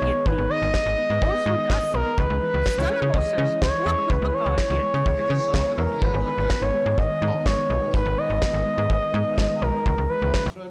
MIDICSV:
0, 0, Header, 1, 6, 480
1, 0, Start_track
1, 0, Key_signature, 5, "minor"
1, 0, Tempo, 480000
1, 259, Time_signature, 4, 2, 24, 8
1, 10501, End_track
2, 0, Start_track
2, 0, Title_t, "Analog synth lead"
2, 0, Program_c, 0, 81
2, 0, Note_on_c, 0, 73, 100
2, 258, Note_on_c, 0, 71, 100
2, 273, Note_off_c, 0, 73, 0
2, 492, Note_off_c, 0, 71, 0
2, 498, Note_on_c, 0, 75, 118
2, 1898, Note_off_c, 0, 75, 0
2, 1938, Note_on_c, 0, 70, 92
2, 2178, Note_on_c, 0, 71, 98
2, 2193, Note_off_c, 0, 70, 0
2, 2411, Note_off_c, 0, 71, 0
2, 2417, Note_on_c, 0, 71, 98
2, 2777, Note_on_c, 0, 73, 102
2, 2792, Note_off_c, 0, 71, 0
2, 3136, Note_on_c, 0, 75, 109
2, 3151, Note_off_c, 0, 73, 0
2, 3610, Note_off_c, 0, 75, 0
2, 3616, Note_on_c, 0, 73, 100
2, 4095, Note_on_c, 0, 71, 100
2, 4110, Note_off_c, 0, 73, 0
2, 4337, Note_on_c, 0, 73, 109
2, 4352, Note_off_c, 0, 71, 0
2, 5776, Note_on_c, 0, 70, 91
2, 5791, Note_off_c, 0, 73, 0
2, 6017, Note_on_c, 0, 71, 99
2, 6032, Note_off_c, 0, 70, 0
2, 6250, Note_off_c, 0, 71, 0
2, 6256, Note_on_c, 0, 71, 93
2, 6615, Note_on_c, 0, 73, 100
2, 6630, Note_off_c, 0, 71, 0
2, 6975, Note_on_c, 0, 75, 105
2, 6990, Note_off_c, 0, 73, 0
2, 7456, Note_on_c, 0, 73, 93
2, 7471, Note_off_c, 0, 75, 0
2, 7932, Note_off_c, 0, 73, 0
2, 7938, Note_on_c, 0, 71, 96
2, 8178, Note_on_c, 0, 75, 111
2, 8193, Note_off_c, 0, 71, 0
2, 9617, Note_on_c, 0, 70, 93
2, 9632, Note_off_c, 0, 75, 0
2, 10090, Note_off_c, 0, 70, 0
2, 10096, Note_on_c, 0, 71, 83
2, 10321, Note_off_c, 0, 71, 0
2, 10337, Note_on_c, 0, 71, 88
2, 10446, Note_off_c, 0, 71, 0
2, 10501, End_track
3, 0, Start_track
3, 0, Title_t, "String machine"
3, 0, Program_c, 1, 50
3, 0, Note_on_c, 1, 51, 80
3, 0, Note_on_c, 1, 56, 74
3, 0, Note_on_c, 1, 59, 72
3, 0, Note_on_c, 1, 68, 89
3, 2140, Note_off_c, 1, 51, 0
3, 2141, Note_off_c, 1, 59, 0
3, 2179, Note_on_c, 1, 52, 81
3, 2179, Note_on_c, 1, 61, 76
3, 4080, Note_off_c, 1, 61, 0
3, 4100, Note_on_c, 1, 59, 74
3, 5979, Note_off_c, 1, 56, 0
3, 5980, Note_off_c, 1, 52, 0
3, 6019, Note_on_c, 1, 56, 76
3, 6020, Note_on_c, 1, 51, 84
3, 9819, Note_off_c, 1, 59, 0
3, 9819, Note_off_c, 1, 68, 0
3, 9821, Note_off_c, 1, 51, 0
3, 9859, Note_on_c, 1, 68, 91
3, 9860, Note_on_c, 1, 52, 80
3, 9860, Note_on_c, 1, 61, 76
3, 10501, Note_off_c, 1, 52, 0
3, 10501, Note_off_c, 1, 56, 0
3, 10501, Note_off_c, 1, 61, 0
3, 10501, Note_off_c, 1, 68, 0
3, 10501, End_track
4, 0, Start_track
4, 0, Title_t, "Synth arpeggio sound"
4, 0, Program_c, 2, 84
4, 19, Note_on_c, 2, 75, 85
4, 97, Note_off_c, 2, 75, 0
4, 139, Note_on_c, 2, 59, 74
4, 217, Note_off_c, 2, 59, 0
4, 258, Note_on_c, 2, 51, 87
4, 336, Note_off_c, 2, 51, 0
4, 378, Note_on_c, 2, 59, 70
4, 456, Note_off_c, 2, 59, 0
4, 498, Note_on_c, 2, 51, 75
4, 576, Note_off_c, 2, 51, 0
4, 619, Note_on_c, 2, 51, 70
4, 697, Note_off_c, 2, 51, 0
4, 859, Note_on_c, 2, 51, 69
4, 937, Note_off_c, 2, 51, 0
4, 979, Note_on_c, 2, 59, 76
4, 1057, Note_off_c, 2, 59, 0
4, 1099, Note_on_c, 2, 71, 81
4, 1177, Note_off_c, 2, 71, 0
4, 1219, Note_on_c, 2, 51, 91
4, 1297, Note_off_c, 2, 51, 0
4, 1340, Note_on_c, 2, 59, 72
4, 1418, Note_off_c, 2, 59, 0
4, 1460, Note_on_c, 2, 51, 75
4, 1537, Note_off_c, 2, 51, 0
4, 1579, Note_on_c, 2, 51, 69
4, 1657, Note_off_c, 2, 51, 0
4, 1699, Note_on_c, 2, 59, 88
4, 1777, Note_off_c, 2, 59, 0
4, 1819, Note_on_c, 2, 51, 72
4, 1897, Note_off_c, 2, 51, 0
4, 1939, Note_on_c, 2, 75, 86
4, 2017, Note_off_c, 2, 75, 0
4, 2060, Note_on_c, 2, 59, 74
4, 2137, Note_off_c, 2, 59, 0
4, 2179, Note_on_c, 2, 52, 88
4, 2257, Note_off_c, 2, 52, 0
4, 2299, Note_on_c, 2, 56, 70
4, 2377, Note_off_c, 2, 56, 0
4, 2420, Note_on_c, 2, 52, 74
4, 2498, Note_off_c, 2, 52, 0
4, 2539, Note_on_c, 2, 52, 70
4, 2617, Note_off_c, 2, 52, 0
4, 2780, Note_on_c, 2, 52, 71
4, 2858, Note_off_c, 2, 52, 0
4, 2899, Note_on_c, 2, 56, 78
4, 2977, Note_off_c, 2, 56, 0
4, 3020, Note_on_c, 2, 68, 81
4, 3097, Note_off_c, 2, 68, 0
4, 3140, Note_on_c, 2, 52, 92
4, 3218, Note_off_c, 2, 52, 0
4, 3260, Note_on_c, 2, 56, 72
4, 3338, Note_off_c, 2, 56, 0
4, 3379, Note_on_c, 2, 52, 74
4, 3457, Note_off_c, 2, 52, 0
4, 3499, Note_on_c, 2, 52, 70
4, 3577, Note_off_c, 2, 52, 0
4, 3619, Note_on_c, 2, 56, 89
4, 3697, Note_off_c, 2, 56, 0
4, 3739, Note_on_c, 2, 52, 71
4, 3817, Note_off_c, 2, 52, 0
4, 3859, Note_on_c, 2, 76, 87
4, 3937, Note_off_c, 2, 76, 0
4, 3979, Note_on_c, 2, 56, 73
4, 4057, Note_off_c, 2, 56, 0
4, 4099, Note_on_c, 2, 52, 90
4, 4177, Note_off_c, 2, 52, 0
4, 4219, Note_on_c, 2, 56, 73
4, 4297, Note_off_c, 2, 56, 0
4, 4339, Note_on_c, 2, 52, 77
4, 4417, Note_off_c, 2, 52, 0
4, 4459, Note_on_c, 2, 52, 72
4, 4537, Note_off_c, 2, 52, 0
4, 4699, Note_on_c, 2, 52, 70
4, 4777, Note_off_c, 2, 52, 0
4, 4819, Note_on_c, 2, 56, 76
4, 4897, Note_off_c, 2, 56, 0
4, 4939, Note_on_c, 2, 68, 75
4, 5017, Note_off_c, 2, 68, 0
4, 5059, Note_on_c, 2, 52, 92
4, 5137, Note_off_c, 2, 52, 0
4, 5179, Note_on_c, 2, 56, 72
4, 5257, Note_off_c, 2, 56, 0
4, 5299, Note_on_c, 2, 52, 76
4, 5377, Note_off_c, 2, 52, 0
4, 5419, Note_on_c, 2, 52, 68
4, 5497, Note_off_c, 2, 52, 0
4, 5539, Note_on_c, 2, 56, 88
4, 5617, Note_off_c, 2, 56, 0
4, 5659, Note_on_c, 2, 52, 72
4, 5737, Note_off_c, 2, 52, 0
4, 5779, Note_on_c, 2, 76, 83
4, 5857, Note_off_c, 2, 76, 0
4, 5899, Note_on_c, 2, 56, 74
4, 5977, Note_off_c, 2, 56, 0
4, 6019, Note_on_c, 2, 51, 88
4, 6097, Note_off_c, 2, 51, 0
4, 6138, Note_on_c, 2, 56, 73
4, 6217, Note_off_c, 2, 56, 0
4, 6258, Note_on_c, 2, 51, 76
4, 6337, Note_off_c, 2, 51, 0
4, 6379, Note_on_c, 2, 51, 72
4, 6457, Note_off_c, 2, 51, 0
4, 6619, Note_on_c, 2, 51, 69
4, 6697, Note_off_c, 2, 51, 0
4, 6739, Note_on_c, 2, 56, 78
4, 6817, Note_off_c, 2, 56, 0
4, 6859, Note_on_c, 2, 68, 78
4, 6937, Note_off_c, 2, 68, 0
4, 6979, Note_on_c, 2, 51, 92
4, 7057, Note_off_c, 2, 51, 0
4, 7099, Note_on_c, 2, 56, 71
4, 7177, Note_off_c, 2, 56, 0
4, 7220, Note_on_c, 2, 51, 75
4, 7298, Note_off_c, 2, 51, 0
4, 7340, Note_on_c, 2, 51, 69
4, 7417, Note_off_c, 2, 51, 0
4, 7460, Note_on_c, 2, 56, 88
4, 7537, Note_off_c, 2, 56, 0
4, 7580, Note_on_c, 2, 51, 69
4, 7657, Note_off_c, 2, 51, 0
4, 7699, Note_on_c, 2, 75, 86
4, 7777, Note_off_c, 2, 75, 0
4, 7819, Note_on_c, 2, 56, 74
4, 7897, Note_off_c, 2, 56, 0
4, 7939, Note_on_c, 2, 51, 90
4, 8017, Note_off_c, 2, 51, 0
4, 8060, Note_on_c, 2, 56, 71
4, 8137, Note_off_c, 2, 56, 0
4, 8180, Note_on_c, 2, 51, 72
4, 8257, Note_off_c, 2, 51, 0
4, 8299, Note_on_c, 2, 51, 72
4, 8377, Note_off_c, 2, 51, 0
4, 8540, Note_on_c, 2, 51, 71
4, 8617, Note_off_c, 2, 51, 0
4, 8660, Note_on_c, 2, 56, 78
4, 8738, Note_off_c, 2, 56, 0
4, 8779, Note_on_c, 2, 68, 78
4, 8857, Note_off_c, 2, 68, 0
4, 8899, Note_on_c, 2, 51, 90
4, 8977, Note_off_c, 2, 51, 0
4, 9020, Note_on_c, 2, 56, 72
4, 9098, Note_off_c, 2, 56, 0
4, 9140, Note_on_c, 2, 51, 76
4, 9217, Note_off_c, 2, 51, 0
4, 9260, Note_on_c, 2, 51, 70
4, 9337, Note_off_c, 2, 51, 0
4, 9380, Note_on_c, 2, 56, 88
4, 9457, Note_off_c, 2, 56, 0
4, 9500, Note_on_c, 2, 51, 74
4, 9577, Note_off_c, 2, 51, 0
4, 9620, Note_on_c, 2, 75, 85
4, 9697, Note_off_c, 2, 75, 0
4, 9739, Note_on_c, 2, 56, 74
4, 9817, Note_off_c, 2, 56, 0
4, 9859, Note_on_c, 2, 52, 92
4, 9937, Note_off_c, 2, 52, 0
4, 9979, Note_on_c, 2, 56, 72
4, 10057, Note_off_c, 2, 56, 0
4, 10099, Note_on_c, 2, 52, 74
4, 10177, Note_off_c, 2, 52, 0
4, 10219, Note_on_c, 2, 52, 73
4, 10297, Note_off_c, 2, 52, 0
4, 10459, Note_on_c, 2, 52, 69
4, 10501, Note_off_c, 2, 52, 0
4, 10501, End_track
5, 0, Start_track
5, 0, Title_t, "FM bass"
5, 0, Program_c, 3, 39
5, 18, Note_on_c, 3, 35, 93
5, 108, Note_off_c, 3, 35, 0
5, 259, Note_on_c, 3, 32, 105
5, 349, Note_off_c, 3, 32, 0
5, 379, Note_on_c, 3, 32, 94
5, 469, Note_off_c, 3, 32, 0
5, 619, Note_on_c, 3, 32, 94
5, 709, Note_off_c, 3, 32, 0
5, 859, Note_on_c, 3, 32, 91
5, 949, Note_off_c, 3, 32, 0
5, 1100, Note_on_c, 3, 44, 95
5, 1189, Note_off_c, 3, 44, 0
5, 1219, Note_on_c, 3, 32, 101
5, 1309, Note_off_c, 3, 32, 0
5, 1460, Note_on_c, 3, 44, 110
5, 1549, Note_off_c, 3, 44, 0
5, 1698, Note_on_c, 3, 32, 91
5, 1788, Note_off_c, 3, 32, 0
5, 1940, Note_on_c, 3, 35, 88
5, 2029, Note_off_c, 3, 35, 0
5, 2179, Note_on_c, 3, 37, 110
5, 2269, Note_off_c, 3, 37, 0
5, 2299, Note_on_c, 3, 37, 90
5, 2389, Note_off_c, 3, 37, 0
5, 2540, Note_on_c, 3, 37, 86
5, 2629, Note_off_c, 3, 37, 0
5, 2780, Note_on_c, 3, 37, 93
5, 2869, Note_off_c, 3, 37, 0
5, 3019, Note_on_c, 3, 49, 100
5, 3109, Note_off_c, 3, 49, 0
5, 3139, Note_on_c, 3, 37, 101
5, 3229, Note_off_c, 3, 37, 0
5, 3380, Note_on_c, 3, 49, 105
5, 3469, Note_off_c, 3, 49, 0
5, 3619, Note_on_c, 3, 37, 87
5, 3709, Note_off_c, 3, 37, 0
5, 3859, Note_on_c, 3, 40, 89
5, 3949, Note_off_c, 3, 40, 0
5, 4099, Note_on_c, 3, 37, 109
5, 4189, Note_off_c, 3, 37, 0
5, 4219, Note_on_c, 3, 37, 81
5, 4309, Note_off_c, 3, 37, 0
5, 4460, Note_on_c, 3, 37, 89
5, 4549, Note_off_c, 3, 37, 0
5, 4699, Note_on_c, 3, 37, 91
5, 4789, Note_off_c, 3, 37, 0
5, 4939, Note_on_c, 3, 49, 92
5, 5029, Note_off_c, 3, 49, 0
5, 5059, Note_on_c, 3, 37, 102
5, 5149, Note_off_c, 3, 37, 0
5, 5299, Note_on_c, 3, 49, 98
5, 5389, Note_off_c, 3, 49, 0
5, 5538, Note_on_c, 3, 37, 92
5, 5628, Note_off_c, 3, 37, 0
5, 5779, Note_on_c, 3, 40, 92
5, 5869, Note_off_c, 3, 40, 0
5, 6019, Note_on_c, 3, 32, 108
5, 6109, Note_off_c, 3, 32, 0
5, 6138, Note_on_c, 3, 32, 102
5, 6229, Note_off_c, 3, 32, 0
5, 6378, Note_on_c, 3, 32, 90
5, 6468, Note_off_c, 3, 32, 0
5, 6618, Note_on_c, 3, 32, 93
5, 6708, Note_off_c, 3, 32, 0
5, 6858, Note_on_c, 3, 44, 90
5, 6948, Note_off_c, 3, 44, 0
5, 6979, Note_on_c, 3, 32, 103
5, 7069, Note_off_c, 3, 32, 0
5, 7218, Note_on_c, 3, 44, 103
5, 7308, Note_off_c, 3, 44, 0
5, 7458, Note_on_c, 3, 32, 96
5, 7549, Note_off_c, 3, 32, 0
5, 7698, Note_on_c, 3, 35, 93
5, 7788, Note_off_c, 3, 35, 0
5, 7939, Note_on_c, 3, 32, 108
5, 8029, Note_off_c, 3, 32, 0
5, 8057, Note_on_c, 3, 32, 93
5, 8148, Note_off_c, 3, 32, 0
5, 8298, Note_on_c, 3, 32, 94
5, 8388, Note_off_c, 3, 32, 0
5, 8538, Note_on_c, 3, 32, 90
5, 8628, Note_off_c, 3, 32, 0
5, 8778, Note_on_c, 3, 44, 94
5, 8868, Note_off_c, 3, 44, 0
5, 8899, Note_on_c, 3, 32, 101
5, 8989, Note_off_c, 3, 32, 0
5, 9138, Note_on_c, 3, 44, 110
5, 9228, Note_off_c, 3, 44, 0
5, 9378, Note_on_c, 3, 32, 89
5, 9468, Note_off_c, 3, 32, 0
5, 9618, Note_on_c, 3, 35, 92
5, 9708, Note_off_c, 3, 35, 0
5, 9859, Note_on_c, 3, 37, 110
5, 9949, Note_off_c, 3, 37, 0
5, 9979, Note_on_c, 3, 37, 90
5, 10069, Note_off_c, 3, 37, 0
5, 10219, Note_on_c, 3, 37, 89
5, 10309, Note_off_c, 3, 37, 0
5, 10459, Note_on_c, 3, 37, 96
5, 10501, Note_off_c, 3, 37, 0
5, 10501, End_track
6, 0, Start_track
6, 0, Title_t, "Drums"
6, 259, Note_on_c, 9, 36, 100
6, 359, Note_off_c, 9, 36, 0
6, 739, Note_on_c, 9, 38, 108
6, 741, Note_on_c, 9, 36, 103
6, 839, Note_off_c, 9, 38, 0
6, 841, Note_off_c, 9, 36, 0
6, 1219, Note_on_c, 9, 36, 104
6, 1319, Note_off_c, 9, 36, 0
6, 1698, Note_on_c, 9, 36, 105
6, 1701, Note_on_c, 9, 38, 120
6, 1798, Note_off_c, 9, 36, 0
6, 1801, Note_off_c, 9, 38, 0
6, 2179, Note_on_c, 9, 36, 106
6, 2279, Note_off_c, 9, 36, 0
6, 2658, Note_on_c, 9, 38, 104
6, 2661, Note_on_c, 9, 36, 100
6, 2758, Note_off_c, 9, 38, 0
6, 2761, Note_off_c, 9, 36, 0
6, 3139, Note_on_c, 9, 36, 100
6, 3239, Note_off_c, 9, 36, 0
6, 3618, Note_on_c, 9, 36, 106
6, 3620, Note_on_c, 9, 38, 118
6, 3718, Note_off_c, 9, 36, 0
6, 3720, Note_off_c, 9, 38, 0
6, 4099, Note_on_c, 9, 36, 104
6, 4199, Note_off_c, 9, 36, 0
6, 4578, Note_on_c, 9, 38, 108
6, 4581, Note_on_c, 9, 36, 103
6, 4678, Note_off_c, 9, 38, 0
6, 4681, Note_off_c, 9, 36, 0
6, 5059, Note_on_c, 9, 36, 105
6, 5159, Note_off_c, 9, 36, 0
6, 5538, Note_on_c, 9, 36, 101
6, 5541, Note_on_c, 9, 38, 118
6, 5638, Note_off_c, 9, 36, 0
6, 5641, Note_off_c, 9, 38, 0
6, 6019, Note_on_c, 9, 36, 104
6, 6119, Note_off_c, 9, 36, 0
6, 6498, Note_on_c, 9, 38, 106
6, 6501, Note_on_c, 9, 36, 101
6, 6598, Note_off_c, 9, 38, 0
6, 6601, Note_off_c, 9, 36, 0
6, 6979, Note_on_c, 9, 36, 103
6, 7079, Note_off_c, 9, 36, 0
6, 7458, Note_on_c, 9, 36, 101
6, 7461, Note_on_c, 9, 38, 122
6, 7558, Note_off_c, 9, 36, 0
6, 7561, Note_off_c, 9, 38, 0
6, 7939, Note_on_c, 9, 36, 106
6, 8039, Note_off_c, 9, 36, 0
6, 8418, Note_on_c, 9, 38, 110
6, 8421, Note_on_c, 9, 36, 101
6, 8518, Note_off_c, 9, 38, 0
6, 8521, Note_off_c, 9, 36, 0
6, 8899, Note_on_c, 9, 36, 100
6, 8999, Note_off_c, 9, 36, 0
6, 9378, Note_on_c, 9, 36, 103
6, 9380, Note_on_c, 9, 38, 119
6, 9478, Note_off_c, 9, 36, 0
6, 9480, Note_off_c, 9, 38, 0
6, 9859, Note_on_c, 9, 36, 104
6, 9959, Note_off_c, 9, 36, 0
6, 10338, Note_on_c, 9, 38, 109
6, 10341, Note_on_c, 9, 36, 98
6, 10438, Note_off_c, 9, 38, 0
6, 10441, Note_off_c, 9, 36, 0
6, 10501, End_track
0, 0, End_of_file